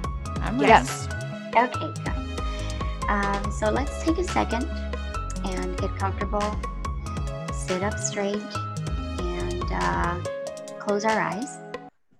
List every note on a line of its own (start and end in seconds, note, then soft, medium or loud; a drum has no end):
0.00 0.88 C#3 loud
0.00 1.71 E3 medium
0.00 5.11 G#3 medium
0.00 1.71 C#4 medium
0.00 1.72 G#4 loud
0.00 closed hi-hat medium
0.04 0.24 C#2 loud
0.04 0.23 C#6 loud
0.04 kick loud
0.25 0.35 E2 loud
0.25 1.09 G#3 medium
0.25 0.85 E5 medium
0.25 0.65 D#6 medium
0.25 closed hi-hat medium
0.36 0.59 C#3 loud
0.36 kick loud
0.36 closed hi-hat soft
0.46 0.67 C#5 medium
0.46 closed hi-hat medium
0.57 0.67 E3 loud
0.67 1.01 C#3 loud
0.67 1.74 C#5 loud
0.67 0.86 C#6 medium
0.67 kick medium
0.67 cross-stick loud
0.67 closed hi-hat medium
0.89 1.74 C#3 medium
0.89 1.09 F#5 medium
0.89 1.08 E6 medium
0.89 clap loud
0.89 closed hi-hat medium
1.00 1.17 E2 loud
1.10 1.31 G#3 medium
1.10 1.50 E5 medium
1.10 1.70 F#6 medium
1.10 closed hi-hat loud
1.16 1.31 C#3 loud
1.21 closed hi-hat medium
1.32 1.52 G#3 medium
1.53 1.74 G#3 medium
1.53 1.73 D#5 medium
1.53 cross-stick loud
1.74 2.58 G#2 loud
1.74 3.43 D#3 medium
1.74 3.43 C4 medium
1.74 5.11 G#4 medium
1.74 2.34 E6 loud
1.74 closed hi-hat medium
1.95 2.79 D#3 medium
1.95 2.98 D#5 loud
1.95 closed hi-hat medium
2.06 2.37 D#2 loud
2.06 kick loud
2.06 closed hi-hat medium
2.17 2.37 C4 loud
2.38 2.71 G#1 loud
2.38 3.44 C4 medium
2.38 2.57 D#6 medium
2.38 kick loud
2.38 cross-stick loud
2.38 closed hi-hat medium
2.59 3.44 G#2 medium
2.59 closed hi-hat medium
2.70 2.80 C2 loud
2.70 closed hi-hat medium
2.80 3.01 G#1 loud
2.80 3.00 D#3 medium
2.80 2.99 C#6 medium
2.80 kick medium
3.01 3.35 G#1 loud
3.01 3.22 D#3 medium
3.01 3.22 C#5 medium
3.01 3.21 C6 medium
3.01 kick medium
3.01 closed hi-hat medium
3.23 3.44 D#3 medium
3.23 3.43 C5 medium
3.23 3.42 D#6 medium
3.23 snare loud
3.23 closed hi-hat medium
3.34 3.44 F#1 loud
3.34 snare loud
3.44 3.65 C#2 loud
3.44 4.28 C#3 loud
3.44 8.51 E3 medium
3.44 8.51 C#4 medium
3.44 3.63 C#6 loud
3.44 kick loud
3.44 closed hi-hat medium
3.66 3.76 C#2 loud
3.66 4.49 G#3 medium
3.66 4.26 E5 medium
3.66 4.06 D#6 medium
3.66 closed hi-hat medium
3.76 4.07 C#2 loud
3.76 kick loud
3.76 closed hi-hat soft
3.87 4.07 C#5 medium
3.87 closed hi-hat medium
4.08 5.11 C#2 loud
4.08 5.15 C#5 medium
4.08 4.27 C#6 medium
4.08 kick loud
4.08 cross-stick medium
4.08 closed hi-hat medium
4.29 5.14 C#3 medium
4.29 4.50 F#5 medium
4.29 4.48 E6 medium
4.29 clap loud
4.29 closed hi-hat medium
4.50 4.71 G#3 medium
4.50 4.91 E5 medium
4.50 5.11 F#6 medium
4.50 closed hi-hat medium
4.61 closed hi-hat medium
4.72 4.92 G#3 medium
4.93 5.15 G#3 medium
4.93 5.14 D#5 medium
4.93 cross-stick loud
5.14 5.59 F#1 loud
5.14 5.98 F#2 loud
5.14 6.83 A3 medium
5.14 6.83 F#4 loud
5.14 5.74 E6 loud
5.14 closed hi-hat medium
5.36 6.20 F#3 medium
5.36 5.96 C#5 medium
5.36 closed hi-hat medium
5.46 closed hi-hat soft
5.52 closed hi-hat medium
5.57 5.77 G#1 loud
5.57 5.77 C#4 loud
5.57 closed hi-hat medium
5.62 closed hi-hat medium
5.78 6.12 F#2 loud
5.78 6.85 C#4 medium
5.78 5.97 D#6 medium
5.78 kick medium
5.78 cross-stick loud
5.78 closed hi-hat medium
6.00 6.85 F#2 medium
6.00 closed hi-hat medium
6.10 6.20 C#2 loud
6.21 6.41 F#1 loud
6.21 6.41 F#3 medium
6.21 6.40 C#6 medium
6.21 kick loud
6.42 6.52 C#2 loud
6.42 6.63 F#3 loud
6.42 6.61 C6 medium
6.42 clap loud
6.42 closed hi-hat medium
6.53 6.83 F#1 loud
6.53 kick medium
6.63 6.85 F#3 medium
6.63 6.82 C#6 medium
6.63 cross-stick loud
6.63 closed hi-hat medium
6.85 7.05 C#2 loud
6.85 7.69 C#3 loud
6.85 10.22 G#3 medium
6.85 10.22 G#4 loud
6.85 7.04 C#6 loud
6.85 kick loud
6.85 closed hi-hat medium
7.06 7.16 E2 loud
7.06 7.90 G#3 medium
7.06 7.66 E5 medium
7.06 7.46 D#6 medium
7.06 closed hi-hat medium
7.17 7.39 C#3 loud
7.17 kick loud
7.17 closed hi-hat soft
7.27 7.48 C#5 medium
7.27 closed hi-hat medium
7.38 7.48 E3 loud
7.48 7.82 C#3 loud
7.48 8.55 C#5 loud
7.48 7.67 C#6 medium
7.48 kick medium
7.48 cross-stick medium
7.48 closed hi-hat medium
7.70 8.55 C#3 medium
7.70 7.90 F#5 medium
7.70 7.89 E6 medium
7.70 clap loud
7.70 closed hi-hat loud
7.80 7.98 E2 loud
7.91 8.12 G#3 medium
7.91 8.31 E5 medium
7.91 8.51 F#6 medium
7.91 closed hi-hat medium
7.96 8.12 C#3 loud
8.02 closed hi-hat medium
8.13 8.33 G#3 medium
8.34 8.55 G#3 medium
8.34 8.54 D#5 medium
8.34 cross-stick loud
8.55 9.39 G#2 loud
8.55 10.23 D#3 medium
8.55 10.23 C4 medium
8.55 9.15 E6 loud
8.55 closed hi-hat medium
8.76 9.60 D#3 medium
8.76 9.79 D#5 loud
8.76 closed hi-hat medium
8.87 9.18 D#2 loud
8.87 kick loud
8.87 closed hi-hat medium
8.98 9.18 C4 loud
9.18 9.52 G#1 loud
9.18 10.25 C4 medium
9.18 9.38 D#6 medium
9.18 kick loud
9.18 cross-stick loud
9.18 closed hi-hat medium
9.40 10.25 G#2 medium
9.40 closed hi-hat medium
9.51 9.61 C2 loud
9.51 closed hi-hat medium
9.61 9.82 G#1 loud
9.61 9.81 D#3 medium
9.61 9.80 C#6 medium
9.61 kick loud
9.82 9.93 G#1 loud
9.82 10.03 D#3 medium
9.82 10.03 C#5 medium
9.82 10.01 C6 medium
9.82 clap loud
9.82 closed hi-hat medium
9.93 10.16 D#2 loud
9.93 kick medium
10.04 10.25 D#3 medium
10.04 10.24 C5 medium
10.04 10.23 D#6 medium
10.04 cross-stick loud
10.04 closed hi-hat medium
10.14 10.25 G#2 loud
10.25 11.89 E3 medium
10.25 11.89 G#3 medium
10.25 11.89 C#4 medium
10.25 11.89 G#4 loud
10.25 10.44 C#5 loud
10.25 closed hi-hat medium
10.47 10.87 D#5 medium
10.47 closed hi-hat medium
10.57 closed hi-hat soft
10.68 closed hi-hat medium
10.89 11.08 C#5 medium
10.89 cross-stick medium
10.89 closed hi-hat medium
11.10 11.29 E5 medium
11.10 clap loud
11.10 closed hi-hat medium
11.31 11.89 F#5 medium
11.31 closed hi-hat medium
11.42 closed hi-hat medium
11.74 cross-stick loud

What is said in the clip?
I'm ready. Yes. Okay, good. Um, so let's take a second and get comfortable. Sit up straight and uh, close our eyes.